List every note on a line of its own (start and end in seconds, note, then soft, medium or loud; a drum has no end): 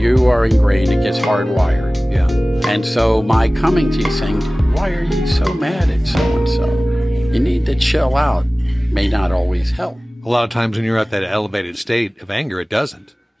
0.00 0.18 A#1 medium
0.00 0.49 A#2 medium
0.00 0.50 A#3 medium
0.00 0.51 C#4 medium
0.00 0.53 G4 medium
0.00 0.52 C#5 medium
0.16 0.47 G#1 medium
0.16 kick medium
0.16 closed hi-hat medium
0.49 1.02 A#1 loud
0.49 0.83 A#2 medium
0.49 0.83 A#3 medium
0.49 0.84 C#4 medium
0.49 0.84 G#4 medium
0.49 kick loud
0.49 closed hi-hat medium
0.53 0.85 C5 medium
0.85 2.17 A#2 medium
0.85 2.17 A#3 medium
0.85 2.18 C#4 medium
0.85 1.19 F4 medium
0.85 2.18 G#4 medium
0.85 closed hi-hat medium
0.90 0.96 A#4 medium
0.97 2.23 C5 medium
1.19 1.42 G#4 medium
1.19 closed hi-hat medium
1.24 cross-stick loud
1.46 1.57 G4 medium
1.57 2.59 G#1 medium
1.57 2.25 F4 medium
1.57 kick medium
1.57 closed hi-hat medium
1.95 closed hi-hat medium
2.16 kick medium
2.27 3.25 A#2 medium
2.27 3.26 A#3 medium
2.27 3.26 C#4 medium
2.27 3.30 F4 medium
2.27 3.27 G#4 medium
2.27 closed hi-hat medium
2.31 2.37 A4 medium
2.37 3.30 A#4 medium
2.62 cross-stick loud
2.62 closed hi-hat medium
2.99 3.18 A#1 medium
2.99 closed hi-hat medium
3.30 5.41 D#1 loud
3.30 3.65 D#3 medium
3.30 3.65 A#3 medium
3.30 3.66 C#4 medium
3.30 3.66 F4 medium
3.30 kick loud
3.30 closed hi-hat medium
3.35 3.67 G#4 medium
3.67 4.99 D#3 medium
3.67 5.00 A#3 medium
3.67 5.00 C#4 soft
3.67 4.02 D#4 medium
3.67 closed hi-hat medium
3.71 5.01 F4 medium
3.71 5.01 G#4 medium
4.01 closed hi-hat medium
4.05 4.26 G4 medium
4.05 cross-stick medium
4.28 4.41 F4 medium
4.41 5.07 D#4 medium
4.41 closed hi-hat medium
4.59 kick medium
4.77 closed hi-hat medium
5.07 6.07 D#3 medium
5.07 6.08 A#3 medium
5.07 6.08 C#4 medium
5.07 6.09 F4 medium
5.07 5.64 G#4 medium
5.12 6.09 G#4 medium
5.12 closed hi-hat medium
5.32 kick medium
5.45 cross-stick medium
5.45 closed hi-hat medium
5.80 6.12 G#1 medium
5.80 kick medium
5.80 closed hi-hat medium
6.06 10.39 A#2 medium
6.11 10.41 A#3 medium
6.15 9.74 A#1 medium
6.15 10.43 C4 medium
6.15 8.25 A#4 medium
6.15 snare medium
6.15 floor tom medium
6.19 10.46 C#4 medium
6.24 10.48 G#4 medium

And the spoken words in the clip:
You are ingrained, it gets hardwired. yeah. And so my coming to you saying, why are you so mad at so and so? You need to chill out may not always help. A lot of times when you're at that elevated state of anger, it doesn't.